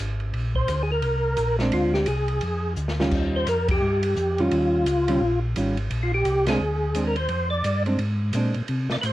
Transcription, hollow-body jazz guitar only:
1.60 G#3 C4 D4
2.99 D#3 G3 C#4 F4
4.40 D#3 G3 C#4 F4
5.08 D#3 G3 C#4 F4
5.56 D#3 G3 C#4 F4
6.47 G#3 C4 D4
6.95 G#3 C4 D4
7.86 G#3 C4 D4
8.35 G#3 C4 D4

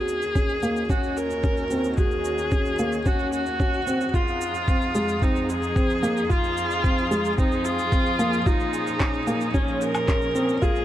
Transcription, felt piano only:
Already playing: F#4
0.36 C#4
0.63 A#3
0.90 C#4
1.44 C#4
1.71 C4
1.98 F#4
2.52 C#4
2.79 A#3
3.06 C#4
3.60 C#4
3.87 C4
4.14 F4
4.68 C4
4.95 G#3
5.22 C4
5.76 C4
6.03 A#3
6.29 F4
6.84 C4
7.11 G#3
7.38 C4
7.92 C4
8.19 A#3
8.46 F4
9.00 C#4
9.27 A#3
9.54 C#4
10.08 C#4
10.35 C4
10.62 F4

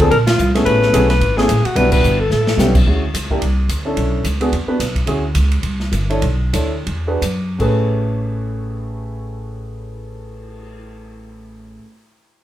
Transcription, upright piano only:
0.00 F3 A#3 C4 D4 G#4
0.54 A3 B3 C#4 E4 G#4
0.93 A3 B3 C#4 E4 G#4
1.37 A3 B3 C#4 E4 G#4
1.76 G3 B3 D4 E4 F#4
2.59 G3 B3 C#4 E4 G4
2.87 G#3 C#4 E4 F#4
3.30 A#3 D4 E4 G4
3.85 C#4 D4 E4 A4
4.40 B3 D4 F#4 G#4
4.68 B3 D4 F#4 B4
5.07 C#4 E4 F#4 G#4
6.10 D4 E4 A4 C#5
6.53 D4 E4 A4 C#5
7.07 D4 F#4 G#4 B4
7.59 A2 A3 C#4 G#4 B4

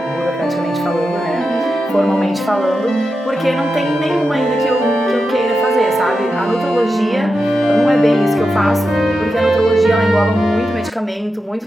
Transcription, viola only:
Already playing: C4
0.42 F3
1.40 C4
1.89 G3
2.39 C4
3.36 E3
3.85 D3
4.34 C4
4.82 A#3
5.30 C4
6.32 F3
6.84 A3
7.09 G3
7.36 D4
8.12 G4
8.37 F4
8.62 D4
8.87 D#4
9.35 C5
9.60 A4
9.85 A#4
10.35 F4

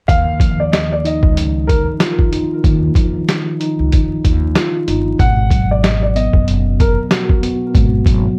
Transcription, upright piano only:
0.08 F5
0.60 D5
0.72 D#5
0.92 D5
1.06 D#5
1.67 A#4
5.19 F#5
5.71 D5
5.83 D#5
6.03 D5
6.16 D#5
6.80 A#4

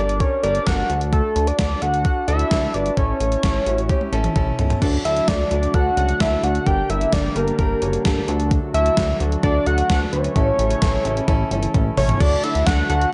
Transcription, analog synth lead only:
Already playing: D5
0.20 C#5
0.43 D5
0.67 F#5
1.13 A4
1.47 D5
1.82 F#5
2.28 E5
2.74 D5
2.97 C#5
5.05 E5
5.28 D5
5.74 F#5
5.97 F#5
6.20 E5
6.44 F#5
6.67 G5
6.90 E5
7.13 D5
7.36 A#4
8.74 E5
9.43 D5
9.67 F#5
9.90 F#5
10.13 C#5
11.97 C#5
12.20 D5
12.43 E5
12.66 F#5
12.90 F#5

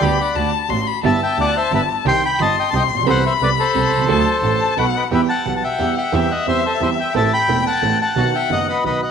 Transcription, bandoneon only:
Already playing: D5 G5
0.21 D5 F#5
1.05 E5 A5
1.23 E5 G5
1.41 D5 F#5
1.57 C5 E5
1.75 B4 E5
2.08 G5 C6
2.25 G5 B5
2.41 D#5 A5
2.59 D#5 G5
2.70 A5
2.76 D#5 G5
3.09 C5 F#5
3.26 C5 E5
3.42 B4 D5
3.60 A4 C5
4.78 F#4 B4
4.96 B4 D#5
5.13 B4 E5
5.29 F#5 A5
5.56 A5
5.63 E5 G5
5.97 E5 G5
6.31 D#5 F#5
6.48 C5 E5
6.65 A4 C5
6.82 C5 E5
7.00 E5 G5
7.16 E5 A5
7.33 G5 B5
7.67 F#5 A5
8.02 F#5 A5
8.35 E5 G5
8.52 D#5 F#5
8.69 B4 D#5
8.86 B4 D#5
9.03 D#5 F#5

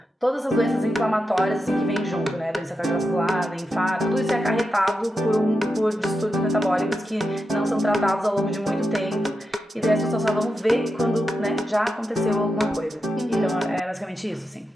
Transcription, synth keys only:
0.51 E3 B3 D4 G4
0.96 E3 B3 D4 G4
1.38 E3 B3 D4 G4
1.67 E3 B3 D4 G4
2.12 E3 B3 D4 G4
2.84 E3 A3 C#4 G4
3.29 E3 A3 C#4 G4
3.71 E3 A3 C#4 G4
4.00 E3 A3 C#4 G4
4.45 E3 A3 C#4 G4
5.17 E3 B3 D4 G4
5.62 E3 B3 D4 G4
6.04 E3 B3 D4 G4
6.33 E3 B3 D4 G4
6.78 E3 B3 D4 G4
7.21 E3 B3 D4 G4
7.50 E3 A3 C#4 G4
7.95 E3 A3 C#4 G4
8.37 E3 A3 C#4 G4
8.66 E3 A3 C#4 G4
9.11 E3 A3 C#4 G4
9.83 E3 B3 D4 G4
10.28 E3 B3 D4 G4
10.70 E3 B3 D4 G4
10.99 E3 B3 D4 G4
11.44 E3 B3 D4 G4
12.16 E3 A3 C#4 G4
12.61 E3 A3 C#4 G4
13.03 E3 A3 C#4 G4
13.32 E3 A3 C#4 G4

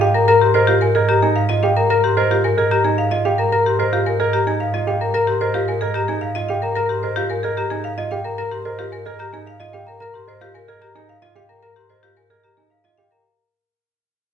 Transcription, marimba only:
0.01 F5
0.14 A#4
0.28 A#4
0.41 G4
0.54 C5
0.67 G4
0.81 A#4
0.95 G#4
1.09 G4
1.22 G#4
1.36 F5
1.49 D#5
1.63 F5
1.76 A#4
1.90 A#4
2.04 G4
2.17 C5
2.31 G4
2.44 A#4
2.58 G#4
2.71 G4
2.85 G#4
2.98 F5
3.11 D#5
3.25 F5
3.38 A#4
3.52 A#4
3.66 G4
3.80 C5
3.93 G4
4.06 A#4
4.20 G#4
4.33 G4
4.47 G#4
4.60 F5
4.74 D#5
4.87 F5
5.01 A#4
5.14 A#4
5.27 G4
5.41 C5
5.54 G4
5.68 A#4
5.81 G#4
5.94 G4
6.08 G#4
6.21 F5
6.35 D#5
6.48 F5
6.62 A#4
6.75 A#4
6.89 G4
7.03 C5
7.16 G4
7.30 A#4
7.43 G#4
7.57 G4
7.70 G#4
7.84 F5
7.98 D#5
8.11 F5
8.24 A#4
8.38 A#4
8.51 G4
8.65 C5
8.79 G4
8.93 A#4
9.06 G#4
9.20 G4
9.34 G#4
9.47 F5
9.60 D#5
9.74 F5
9.88 A#4
10.02 A#4
10.15 G4
10.29 C5
10.42 G4
10.55 A#4
10.68 G#4
10.82 G4
10.96 G#4
11.09 F5
11.22 D#5
11.36 F5
11.49 A#4
11.63 A#4
11.76 G4
11.89 C5
12.03 G4
12.17 A#4
12.30 G#4
12.44 G4
12.57 G#4
12.70 F5
12.84 D#5
12.98 F5
13.11 A#4

